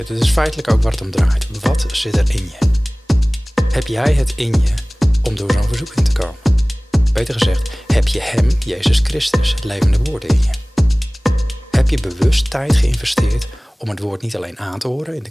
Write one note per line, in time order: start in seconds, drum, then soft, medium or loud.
0.22 kick loud
0.22 shaker medium
0.34 shaker soft
0.46 closed hi-hat medium
0.58 shaker soft
0.70 kick loud
0.70 shaker medium
0.82 shaker soft
0.94 closed hi-hat medium
1.18 kick loud
1.18 shaker medium
1.30 shaker soft
1.42 closed hi-hat medium
1.54 shaker soft
1.66 kick loud
1.66 cross-stick medium
1.66 shaker medium
1.78 shaker soft
1.90 closed hi-hat medium
2.14 kick loud
2.14 shaker medium
2.26 shaker soft
2.38 closed hi-hat medium
2.62 kick loud
2.62 shaker medium
2.74 shaker soft
2.86 closed hi-hat medium
3.10 kick loud
3.10 shaker medium
3.22 shaker soft
3.34 closed hi-hat medium
3.46 shaker soft
3.58 kick loud
3.58 cross-stick loud
3.58 shaker medium
3.70 shaker soft
3.82 closed hi-hat medium
4.06 kick loud
4.06 shaker medium
4.18 shaker soft
4.30 closed hi-hat medium
4.54 kick loud
4.54 shaker medium
4.66 shaker soft
4.78 closed hi-hat medium
4.90 shaker soft
5.02 kick loud
5.02 shaker medium
5.14 shaker soft
5.26 closed hi-hat medium
5.38 shaker soft
5.50 kick loud
5.50 cross-stick loud
5.50 shaker medium
5.62 shaker soft
5.74 closed hi-hat medium
5.86 shaker soft
5.98 kick loud
5.98 shaker medium
6.10 shaker soft
6.22 closed hi-hat medium
6.46 kick loud
6.46 shaker medium
6.58 shaker soft
6.70 closed hi-hat medium
6.94 kick loud
6.94 shaker medium
7.06 shaker soft
7.18 closed hi-hat medium
7.30 shaker soft
7.42 kick loud
7.42 cross-stick loud
7.42 shaker medium
7.54 shaker soft
7.66 closed hi-hat medium
7.90 kick loud
7.90 shaker medium
8.02 shaker soft
8.14 closed hi-hat medium
8.26 shaker soft
8.38 kick loud
8.38 shaker medium
8.50 shaker soft
8.62 closed hi-hat medium
8.86 kick loud
8.86 shaker medium
8.98 shaker soft
9.10 closed hi-hat medium
9.22 shaker soft
9.34 kick loud
9.34 cross-stick loud
9.34 shaker medium
9.46 shaker soft
9.58 closed hi-hat medium
9.82 kick loud
9.82 shaker medium
9.94 shaker soft
10.06 closed hi-hat medium
10.30 kick loud
10.30 shaker medium
10.42 shaker soft
10.54 closed hi-hat medium
10.78 kick loud
10.78 shaker medium
10.90 shaker soft
11.02 closed hi-hat medium
11.14 shaker soft
11.26 kick loud
11.26 cross-stick medium
11.26 shaker medium
11.38 shaker soft
11.50 closed hi-hat medium
11.74 kick loud
11.74 shaker medium
11.86 shaker soft
11.98 closed hi-hat medium
12.10 shaker soft
12.22 kick loud
12.22 shaker medium
12.34 shaker soft
12.46 closed hi-hat medium
12.70 kick loud
12.70 shaker medium
12.82 shaker soft
12.94 closed hi-hat loud
13.06 shaker soft
13.18 kick loud
13.18 cross-stick medium
13.18 shaker medium
13.30 shaker soft
13.42 closed hi-hat medium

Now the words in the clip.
Het is feitelijk ook waar het om draait. Wat zit er in je? Heb jij het in je om door zo'n verzoeking te komen? Beter gezegd, heb je Hem, Jezus Christus, het levende woord in je? Heb je bewust tijd geïnvesteerd om het woord niet alleen aan te horen, in de